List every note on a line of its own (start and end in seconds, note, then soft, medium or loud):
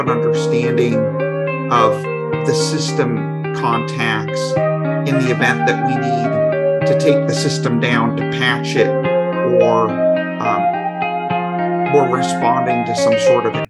0.00 0.34 C4 medium
0.00 0.38 G4 medium
0.07 2.32 D#3 medium
0.07 0.87 A#4 loud
0.07 1.46 C5 medium
0.35 0.91 C#4 medium
0.63 1.19 G4 medium
0.91 2.60 C#4 medium
0.91 1.22 C5 loud
1.20 1.76 G4 medium
1.20 1.51 C#5 loud
1.47 2.03 C5 medium
1.47 1.77 C5 loud
1.76 2.88 G4 medium
1.76 1.90 C5 medium
2.04 3.13 A#4 medium
2.04 2.32 C5 medium
2.33 4.56 D#3 medium
2.33 3.71 C5 medium
2.60 3.16 C#4 medium
2.88 3.44 G4 medium
3.17 4.84 C#4 medium
3.44 4.00 G4 medium
3.73 4.27 C5 medium
4.00 4.56 G4 soft
4.28 4.62 C5 medium
4.28 4.55 C5 medium
4.56 6.81 D#3 medium
4.56 5.12 G4 medium
4.56 4.83 D#5 loud
4.85 5.67 C#4 medium
4.85 4.98 D#5 medium
5.12 5.26 F4 medium
5.12 5.39 D#5 loud
5.26 5.95 G4 medium
5.40 7.64 A#3 medium
5.40 5.98 G5 loud
5.68 6.23 C#4 medium
5.96 6.51 G4 medium
5.96 6.24 F5 loud
6.24 7.08 C#4 medium
6.24 6.54 D#5 loud
6.52 6.80 G4 medium
6.52 6.80 C#5 medium
6.81 9.07 D#3 loud
6.81 7.36 G4 medium
6.81 7.33 C#5 loud
7.09 7.92 C#4 medium
7.37 8.20 G4 medium
7.65 9.04 A#3 medium
7.93 8.48 C#4 medium
8.21 8.76 G4 medium
8.49 9.11 C#4 medium
8.77 9.10 G4 medium
8.77 9.63 C5 loud
9.04 11.29 F3 medium
9.04 9.59 G#4 medium
9.33 10.16 D#4 medium
9.61 10.44 G#4 medium
9.61 9.89 D#5 loud
9.89 12.13 C4 medium
9.89 10.16 D#5 loud
10.16 10.73 D#4 medium
10.16 10.46 D#5 loud
10.45 11.01 G#4 medium
10.45 10.74 F5 loud
10.73 11.58 D#4 medium
10.73 11.03 G5 loud
11.02 11.30 G#4 medium
11.02 12.98 F5 loud
11.30 13.54 F3 medium
11.30 11.85 G#4 medium
11.59 12.41 D#4 medium
11.86 12.69 G#4 medium
12.14 13.59 C4 medium
12.42 12.98 D#4 medium
12.70 13.25 G#4 medium
12.97 13.12 C#4 medium
12.97 13.24 C#5 loud
13.12 13.59 D#4 medium
13.25 13.54 G#4 medium
13.25 13.38 C5 medium
13.53 13.65 D#3 loud
13.53 13.65 G4 medium
13.53 13.65 D#5 loud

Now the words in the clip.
an understanding of the system contacts in the event that we need to take the system down to patch it or um, we're responding to some sort of an